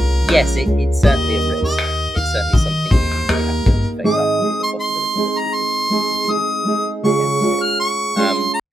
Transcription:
Already playing: C2 G#3 C#4 F4 A#4
0.27 A#1 G#3 C#4 F4 A#4, finger snap, shaker
0.65 C#2 G#3 C#4 F4 A#4, shaker
1.03 D#2 D#3 A#3 D#4 G4 A#4 D#5, kick, shaker
1.40 shaker
1.61 D#2 D#4 G4 A#4 D#5
1.78 finger snap, shaker
2.16 D#2 F5, shaker
2.53 D#3 D#5, kick, shaker
2.91 D#2 A#3 D#4 G4 A#4 C5, kick, shaker
3.12 finger snap, shaker
3.28 D#2 A#3 D#4 G4 A#4, finger snap, shaker
3.65 G1 A#3 D#4 G4 A#4, kick, shaker
4.03 G#2 D#3 G#3 C4 D#4 G#4 D#6
4.41 G#3 C4 D#4 G#4
4.63 C6
4.80 C6
5.15 G#3 C4 D#4 G#4
5.38 A#5
5.54 C6
5.90 G#3 C4 D#4 G#4
6.27 G#3 C4 D#4 G#4 D#6
6.65 G#3 C4 D#4 G#4
7.03 C#3 G#3 C#4 F4 G#4 C#6
7.41 G#3 C#4 F4 G#4
7.62 F6
7.80 C#6
8.16 G#3 C#4 F4 G#4 C6
8.38 C6
8.54 A#5

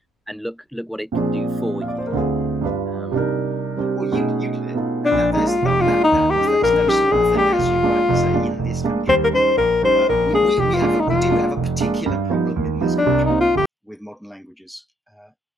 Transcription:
1.12 A#2 F3 C4
1.16 D4 G#4
1.81 F5
1.88 D5
1.98 C5
2.07 A#4
2.12 D2 D3 C4 F4
2.17 G#4
2.62 G2 G3 D4 F4
2.66 B4
3.12 C3 G3 D4
3.16 D#4 A#4
3.77 G3 C4 D4 G4
4.12 B2 A3 C#4 D#4 G#4
4.75 B3 D#4 F4 A4
5.05 D4
5.11 A#1
5.32 D#4
5.37 G#3 A#3 D4
5.48 F4
5.62 F1 G4
5.81 F4
5.86 G#3 A#3 D4
6.04 D#4
6.12 D#2
6.30 G4
6.36 G3 C#4 D#4
6.47 G#4
6.62 A#1 A#4
6.86 G3 C#4 D#4 G4
7.12 A#1 G#4
7.35 G#3 A#3 D4 G4
7.53 F4
7.58 F1
7.83 G#3 A#3 D4
8.09 F1 F2
8.34 G#3 A#3 D4
8.59 F1
8.84 G#3 A#3 D4
9.07 D#2 G3 C5
9.24 A#4
9.33 G3 C#4 D#4 C5
9.57 A#1 A#4
9.82 G3 C#4 D#4 C5
10.09 A#1 A#4
10.32 G#3 A#3 D4 G#4
10.57 F1 G4
10.74 F4
10.82 G#3 A#3 D4
11.00 D#4
11.07 F1 F4
11.30 G#3 A#3 D4
11.56 F1
11.80 G#3 A#3 D4
12.06 G2
12.30 F3 G3 B3 D#4
12.56 D#2
12.81 F3 G3 B3 D#4
12.98 D4
13.06 C2 C3
13.24 D#4
13.29 A#3 C4 D#4
13.41 F4
13.55 G1 G4

